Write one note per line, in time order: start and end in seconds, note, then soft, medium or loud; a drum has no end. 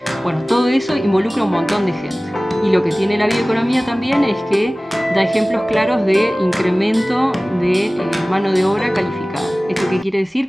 0.00 0.90 C4 medium
0.00 0.91 E4 medium
0.00 0.89 G4 medium
0.00 0.90 A4 medium
0.00 0.51 C5 medium
0.00 0.47 E5 medium
0.06 0.41 D2 medium
0.06 0.47 C3 medium
0.06 0.48 G3 medium
0.06 0.48 C4 medium
0.06 0.47 E4 medium
0.06 0.46 G4 loud
0.06 kick loud
0.06 clap loud
0.47 0.81 F1 medium
0.47 0.88 C4 soft
0.47 0.89 E4 medium
0.47 0.88 G4 medium
0.47 2.07 G4 medium
0.47 tambourine medium
0.88 1.22 G1 loud
0.88 1.68 G2 medium
0.88 1.69 D3 medium
0.88 1.69 F3 medium
0.88 1.43 B3 medium
0.88 1.70 B3 medium
0.88 1.43 F4 medium
0.88 1.70 F4 medium
0.88 1.43 G4 medium
0.88 1.70 G4 medium
0.88 1.44 D5 medium
0.88 kick loud
1.29 1.63 G1 medium
1.29 1.71 D4 medium
1.29 tambourine medium
1.52 2.20 B3 medium
1.52 2.21 F4 medium
1.52 2.21 G4 medium
1.52 2.21 D5 medium
1.69 2.03 D2 loud
1.69 2.50 G2 medium
1.69 2.51 D3 medium
1.69 2.49 F3 medium
1.69 2.50 B3 medium
1.69 2.51 F4 loud
1.69 2.51 G4 loud
1.69 2.53 B4 loud
1.69 kick loud
1.69 clap loud
2.11 2.44 G2 medium
2.11 tambourine medium
2.34 3.70 B3 medium
2.34 3.70 F4 medium
2.34 3.70 G4 medium
2.34 3.71 A4 loud
2.50 2.84 G2 loud
2.50 2.90 F3 medium
2.50 2.91 B3 medium
2.50 2.91 F4 medium
2.50 2.90 G4 medium
2.50 2.92 A4 loud
2.50 kick loud
2.91 3.24 G1 medium
2.91 3.30 F3 medium
2.91 3.30 B3 medium
2.91 3.31 F4 medium
2.91 3.68 G4 loud
2.91 3.31 G4 medium
2.91 tambourine medium
3.30 3.64 A1 medium
3.30 3.71 G2 medium
3.30 3.71 D3 loud
3.30 3.71 F3 loud
3.30 3.72 B3 loud
3.30 3.71 F4 medium
3.30 3.70 G4 loud
3.30 kick loud
3.30 clap loud
3.66 3.71 B3 medium
3.70 4.05 G1 loud
3.70 4.10 F3 medium
3.70 4.31 C4 medium
3.70 4.12 F4 medium
3.70 4.12 G4 medium
3.70 tambourine medium
4.11 4.45 F1 loud
4.11 4.92 F3 medium
4.11 4.66 C4 medium
4.11 4.91 C4 loud
4.11 4.92 E4 medium
4.11 4.66 F4 medium
4.11 4.67 A4 medium
4.11 4.93 A4 medium
4.11 4.67 E5 medium
4.11 kick loud
4.53 4.86 F1 loud
4.53 4.64 G4 medium
4.53 tambourine medium
4.75 5.43 C4 medium
4.75 5.44 F4 medium
4.75 4.82 G#4 medium
4.75 5.44 E5 medium
4.84 5.47 A4 medium
4.92 5.26 C2 loud
4.92 5.72 F3 medium
4.92 5.72 C4 medium
4.92 5.73 E4 medium
4.92 5.74 A4 loud
4.92 5.74 E5 loud
4.92 kick loud
4.92 clap loud
5.33 5.66 F2 loud
5.33 tambourine medium
5.56 6.92 C4 medium
5.56 6.92 F4 medium
5.56 6.93 A4 medium
5.56 6.93 D5 medium
5.73 6.06 F2 loud
5.73 6.13 F3 medium
5.73 6.14 C4 medium
5.73 6.13 E4 medium
5.73 6.12 A4 medium
5.73 6.15 D5 loud
5.73 kick loud
6.13 6.46 F1 loud
6.13 6.53 C4 soft
6.13 6.54 E4 medium
6.13 6.54 A4 medium
6.13 6.96 C5 loud
6.13 tambourine medium
6.53 6.87 G1 medium
6.53 6.94 F3 medium
6.53 6.94 C4 medium
6.53 6.94 E4 medium
6.53 6.93 A4 medium
6.53 kick loud
6.53 clap loud
6.94 7.27 F1 loud
6.94 7.35 C4 soft
6.94 7.35 E4 medium
6.94 7.35 A4 medium
6.94 8.53 B4 medium
6.94 tambourine medium
7.33 7.68 G1 loud
7.33 8.13 G2 medium
7.33 8.13 D3 medium
7.33 8.14 F3 medium
7.33 7.88 B3 medium
7.33 8.14 B3 medium
7.33 7.89 F4 medium
7.33 8.15 F4 medium
7.33 7.89 G4 medium
7.33 8.15 G4 medium
7.33 7.89 D5 medium
7.33 kick loud
7.74 8.08 G1 medium
7.74 8.16 F4 medium
7.74 tambourine medium
7.97 8.03 A3 medium
7.97 8.66 F4 medium
7.97 8.66 G4 medium
7.97 8.67 D5 medium
8.04 8.69 B3 medium
8.13 8.56 D2 loud
8.13 8.96 G2 medium
8.13 8.96 D3 medium
8.13 8.94 F3 medium
8.13 8.96 B3 loud
8.13 8.96 F4 loud
8.13 8.81 G4 medium
8.13 8.98 G4 loud
8.13 kick loud
8.13 clap loud
8.55 8.89 G2 loud
8.55 tambourine medium
8.78 10.02 B3 medium
8.78 10.02 F4 medium
8.78 10.02 G4 medium
8.78 8.96 A4 medium
8.78 10.02 B4 medium
8.95 9.29 G2 medium
8.95 9.36 F3 medium
8.95 9.36 B3 medium
8.95 9.35 F4 medium
8.95 9.34 G4 medium
8.95 9.37 B4 loud
8.95 kick loud
9.35 9.70 G1 medium
9.35 9.77 F3 medium
9.35 9.77 B3 medium
9.35 9.77 F4 medium
9.35 9.76 G4 medium
9.35 9.77 A4 medium
9.35 tambourine medium
9.77 10.02 A1 loud
9.77 10.02 G2 medium
9.77 10.02 D3 medium
9.77 10.02 F3 medium
9.77 10.02 B3 medium
9.77 10.02 F4 medium
9.77 10.02 G4 medium
9.77 10.02 G4 loud
9.77 kick loud
9.77 clap loud